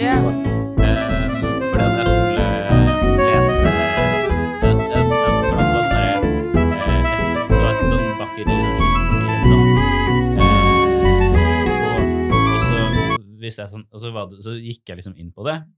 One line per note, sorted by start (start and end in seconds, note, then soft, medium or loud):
0.00 0.45 C#4 medium
0.12 0.26 E1 medium
0.12 0.26 E2 soft
0.12 0.26 E3 soft
0.12 0.25 A3 soft
0.12 0.26 A3 soft
0.12 0.26 C#4 soft
0.12 0.26 E4 medium
0.12 0.28 F#4 medium
0.12 0.26 A4 soft
0.28 0.45 E4 medium
0.44 0.58 A1 medium
0.44 0.58 A2 medium
0.44 0.58 E3 soft
0.44 0.58 A3 soft
0.44 0.75 C#4 medium
0.44 0.58 C#4 soft
0.44 0.59 E4 soft
0.44 0.59 A4 soft
0.77 0.91 A1 medium
0.77 0.91 A2 medium
0.77 0.91 E3 medium
0.77 0.91 A3 medium
0.77 1.76 C4 medium
0.77 0.91 C4 soft
0.77 0.91 A4 medium
0.77 0.86 E5 medium
0.95 1.01 E5 medium
1.00 1.07 D5 medium
1.09 1.23 E1 soft
1.09 1.23 E2 soft
1.09 1.23 E3 soft
1.09 1.23 A3 soft
1.09 1.23 C4 soft
1.09 1.23 A4 soft
1.09 1.27 E5 medium
1.28 1.33 D5 medium
1.34 1.40 E5 medium
1.41 1.55 A1 soft
1.41 1.55 A2 soft
1.41 1.55 E3 soft
1.41 1.55 A3 soft
1.41 1.55 C4 soft
1.41 1.55 A4 soft
1.41 1.58 D5 medium
1.61 1.75 C5 medium
1.73 1.87 A1 medium
1.73 1.87 A2 medium
1.73 1.87 F3 medium
1.73 1.87 A3 medium
1.73 1.87 C4 medium
1.73 2.39 F4 medium
1.73 1.87 A4 medium
1.73 2.35 F5 medium
2.06 2.19 A1 soft
2.06 2.19 A1 medium
2.06 2.19 A2 soft
2.06 2.19 F3 soft
2.06 2.19 A3 soft
2.06 2.19 C4 soft
2.06 2.19 A4 soft
2.06 2.37 C5 medium
2.37 2.51 A1 soft
2.37 2.51 A2 soft
2.37 2.50 F3 soft
2.37 2.50 A3 soft
2.37 2.51 C4 soft
2.37 2.62 E4 medium
2.37 2.59 A4 medium
2.37 2.51 A4 soft
2.64 2.72 E4 medium
2.69 2.83 B1 medium
2.69 2.83 B2 medium
2.69 2.82 D#3 medium
2.69 2.83 A3 medium
2.69 2.83 B3 medium
2.69 3.04 D#4 medium
2.69 2.83 F#4 medium
2.69 2.78 D#5 medium
2.86 3.16 D#5 medium
3.01 3.15 F#1 medium
3.01 3.15 F#2 medium
3.01 3.15 D#3 soft
3.01 3.15 A3 soft
3.01 3.15 B3 soft
3.01 3.15 F#4 soft
3.01 3.67 F#4 medium
3.18 3.47 C#5 medium
3.33 3.47 B1 soft
3.33 3.47 B1 medium
3.33 3.47 B2 soft
3.33 3.47 D#3 soft
3.33 3.47 A3 soft
3.33 3.47 B3 soft
3.33 3.47 F#4 soft
3.48 3.63 D#5 medium
3.53 3.57 C#2 soft
3.53 3.61 D2 soft
3.58 3.60 D2 soft
3.58 3.65 D#2 medium
3.62 3.65 D#2 medium
3.62 3.79 E2 medium
3.62 3.79 E3 medium
3.62 3.79 G#3 medium
3.62 3.79 B3 medium
3.62 3.79 G#4 medium
3.62 4.25 E5 medium
3.66 4.23 G#4 medium
3.97 4.11 B1 soft
3.97 4.11 B1 medium
3.97 4.11 B2 soft
3.97 4.11 E3 soft
3.97 4.11 G#3 soft
3.97 4.11 B3 soft
3.97 4.11 G#4 soft
3.97 4.14 B4 medium
4.13 4.30 G#4 medium
4.23 4.31 G4 medium
4.29 4.43 E2 soft
4.29 4.44 E2 soft
4.29 4.43 E3 soft
4.29 4.43 G#3 soft
4.29 4.43 B3 soft
4.29 4.43 G#4 soft
4.29 4.63 G#4 medium
4.29 4.52 B4 medium
4.62 4.76 A1 medium
4.62 4.76 A2 medium
4.62 4.76 E3 medium
4.62 4.76 A3 medium
4.62 4.76 C4 medium
4.62 5.62 A4 medium
4.62 4.76 A4 medium
4.62 4.71 E5 medium
4.79 4.86 E5 medium
4.94 5.08 E1 medium
4.94 5.09 E1 soft
4.94 5.08 E2 soft
4.94 5.08 E3 soft
4.94 5.08 A3 soft
4.94 5.08 C4 soft
4.94 5.09 A4 soft
4.94 5.02 E5 medium
5.11 5.41 D5 medium
5.27 5.40 A1 soft
5.27 5.41 A1 soft
5.27 5.41 A2 soft
5.27 5.40 E3 soft
5.27 5.41 A3 soft
5.27 5.41 C4 soft
5.27 5.41 A4 soft
5.42 5.50 C5 medium
5.47 5.50 B1 soft
5.47 5.51 B1 soft
5.47 5.54 C2 soft
5.51 5.55 C2 soft
5.51 5.58 C#2 medium
5.51 5.59 C#2 medium
5.58 5.72 D2 medium
5.58 5.73 D2 medium
5.58 5.73 D3 medium
5.58 5.72 E3 medium
5.58 5.73 A3 medium
5.58 5.73 D4 medium
5.58 5.73 F4 medium
5.58 5.87 F4 medium
5.58 6.18 F5 medium
5.85 5.94 C#4 soft
5.91 6.04 A1 medium
5.91 6.05 A1 soft
5.91 6.05 A2 soft
5.91 6.04 E3 soft
5.91 6.05 A3 soft
5.91 6.05 D4 soft
5.91 6.25 D4 medium
5.91 6.05 F4 soft
5.91 6.14 D5 medium
6.15 6.22 B4 medium
6.22 6.36 D2 medium
6.22 6.36 D3 soft
6.22 6.36 E3 soft
6.22 6.36 A3 soft
6.22 6.36 D4 soft
6.22 6.42 E4 medium
6.22 6.36 F4 soft
6.22 6.45 A4 medium
6.40 6.58 F4 medium
6.54 6.67 E2 medium
6.54 6.68 E2 medium
6.54 6.68 E3 medium
6.54 6.68 G#3 medium
6.54 6.68 B3 medium
6.54 7.50 E4 medium
6.54 6.68 G#4 medium
6.54 6.63 E5 medium
6.71 6.74 E5 medium
6.80 6.83 D5 medium
6.86 6.99 B1 medium
6.86 7.00 B1 soft
6.86 7.00 B2 soft
6.86 6.99 E3 soft
6.86 7.00 G#3 soft
6.86 7.00 B3 soft
6.86 7.00 G#4 soft
6.86 6.95 E5 medium
7.04 7.33 E5 medium
7.18 7.31 E2 soft
7.18 7.32 E2 soft
7.18 7.32 E3 soft
7.18 7.32 G#3 soft
7.18 7.31 B3 soft
7.18 7.32 G#4 soft
7.35 7.42 D5 medium
7.49 7.63 A1 medium
7.49 7.63 A2 medium
7.49 7.63 E3 medium
7.49 7.63 A3 medium
7.49 7.63 C4 medium
7.49 7.83 E4 medium
7.49 7.63 A4 medium
7.49 8.11 C5 medium
7.82 7.95 E1 soft
7.82 7.95 E2 soft
7.82 7.95 E3 soft
7.82 7.95 A3 soft
7.82 8.00 C4 medium
7.82 7.96 C4 soft
7.82 7.96 A4 soft
7.98 8.31 E4 medium
8.45 8.77 A1 medium
8.45 8.77 A2 medium
8.45 8.75 E3 soft
8.45 8.77 A3 soft
8.45 8.77 A3 medium
8.45 8.77 C#4 medium
8.45 8.78 C#4 soft
8.45 9.45 E4 medium
8.45 8.78 E4 medium
8.45 8.78 A4 medium
8.45 8.62 A5 medium
8.63 8.78 B5 medium
8.77 9.09 E1 soft
8.77 9.09 E2 soft
8.77 9.07 E3 soft
8.77 9.09 A3 soft
8.77 9.10 A3 soft
8.77 9.10 C#4 soft
8.77 9.10 E4 soft
8.77 8.96 C#6 medium
8.95 9.09 E6 medium
9.08 9.41 A1 soft
9.08 9.42 A1 soft
9.08 9.41 A2 soft
9.08 9.40 E3 soft
9.08 9.41 A3 soft
9.08 9.42 A3 soft
9.08 9.42 C#4 soft
9.08 9.42 E4 soft
9.08 9.26 E6 medium
9.12 9.42 A4 soft
9.28 9.42 A5 medium
9.41 9.73 B1 medium
9.41 9.73 B2 medium
9.41 9.72 C#3 medium
9.41 9.73 F#3 soft
9.41 9.73 B3 medium
9.41 9.74 B3 soft
9.41 9.73 C#4 medium
9.41 9.74 F#4 medium
9.41 9.78 F#4 medium
9.41 9.74 F#4 medium
9.41 10.19 B5 loud
9.73 10.05 F#1 soft
9.73 10.05 F#1 medium
9.73 10.05 F#2 soft
9.73 10.03 C#3 soft
9.73 10.04 F#3 soft
9.73 10.06 B3 soft
9.73 10.06 C#4 soft
9.73 10.06 F#4 soft
9.73 10.08 G#4 medium
10.04 10.37 B1 soft
10.04 10.37 B2 soft
10.04 10.35 C#3 soft
10.04 10.36 F#3 soft
10.04 10.37 B3 soft
10.04 10.37 C#4 soft
10.04 10.38 F#4 medium
10.04 10.38 F#4 soft
10.08 10.38 F#4 soft
10.36 10.69 F#1 medium
10.36 10.68 F#2 medium
10.36 10.67 C#3 medium
10.36 10.68 F#3 medium
10.36 10.69 A3 medium
10.36 10.69 C#4 medium
10.36 11.36 F#4 medium
10.36 10.69 F#4 medium
10.40 10.70 F#4 medium
10.40 10.84 C#6 medium
10.68 11.01 C#2 soft
10.68 10.99 C#3 soft
10.68 11.00 F#3 soft
10.68 11.01 A3 soft
10.68 11.01 C#4 soft
10.68 11.01 F#4 soft
11.00 11.33 F#1 soft
11.00 11.33 F#2 soft
11.00 11.31 C#3 soft
11.00 11.32 F#3 soft
11.00 11.32 A3 soft
11.00 11.33 A3 soft
11.00 11.32 C#4 soft
11.00 11.33 F#4 soft
11.05 11.34 F#4 soft
11.05 11.18 B5 medium
11.20 11.27 A5 medium
11.32 11.64 E2 medium
11.32 11.63 E3 medium
11.32 11.64 G#3 soft
11.32 11.64 B3 medium
11.32 11.65 B3 soft
11.32 11.64 E4 medium
11.32 11.66 G#4 medium
11.32 11.65 G#4 medium
11.36 11.65 G#4 medium
11.36 11.65 B5 medium
11.65 11.96 B1 soft
11.65 11.97 B1 soft
11.65 11.97 B2 soft
11.65 11.95 E3 soft
11.65 11.97 G#3 soft
11.65 11.96 B3 soft
11.65 11.97 B3 soft
11.65 11.97 E4 soft
11.65 11.99 F#4 medium
11.65 11.97 G#4 soft
11.65 11.99 G#4 medium
11.65 11.98 G#4 soft
11.97 12.29 E2 soft
11.97 12.28 E3 soft
11.97 12.29 G#3 soft
11.97 12.29 B3 soft
11.97 12.20 E4 medium
11.97 12.29 E4 soft
11.97 12.31 F#4 medium
11.97 12.29 G#4 soft
11.97 12.30 G#4 soft
12.29 12.61 A1 medium
12.29 12.61 A2 medium
12.29 12.60 E3 medium
12.29 12.61 A3 soft
12.29 12.60 C#4 medium
12.29 12.61 C#4 soft
12.29 12.94 E4 medium
12.29 12.61 E4 soft
12.29 12.61 A4 medium
12.29 12.46 C#6 medium
12.33 12.62 A4 medium
12.46 12.61 D6 medium
12.61 12.93 E1 soft
12.61 12.93 E2 soft
12.61 12.91 E3 soft
12.61 12.92 A3 soft
12.61 12.93 C#4 soft
12.61 12.94 C#4 soft
12.61 12.93 E4 soft
12.61 12.93 A4 soft
12.61 12.94 A4 soft
12.61 12.77 E6 medium
12.77 12.92 G#6 medium
12.93 13.17 A1 soft
12.93 13.17 A2 soft
12.93 13.17 E3 soft
12.93 13.17 A3 soft
12.93 13.17 C#4 soft
12.93 13.17 E4 soft
12.93 13.17 E4 medium
12.93 13.17 A4 soft
12.93 13.08 A6 medium
13.10 13.17 C#6 medium